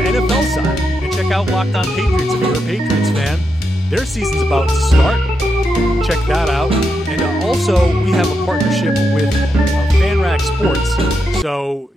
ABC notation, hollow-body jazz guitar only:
X:1
M:4/4
L:1/8
Q:"Swing" 1/4=168
K:Ab
V:1 name="Hollow-body jazz guitar"
[E,G,D^F] z2 [E,G,DF] z4 | [A,C_G=B] z4 [A,CGB] z2 | [A,C_G=B] z6 z | z3 [E,G,D^F] z4 |
[F,B,=D] z4 [G,B,=E] z2 | [F,CEA] z4 [F,CEA] z2 | [A,^C]3 z2 [A,C=D] z2 | z3 [E,G,D^F] z [E,G,DF] z2 |]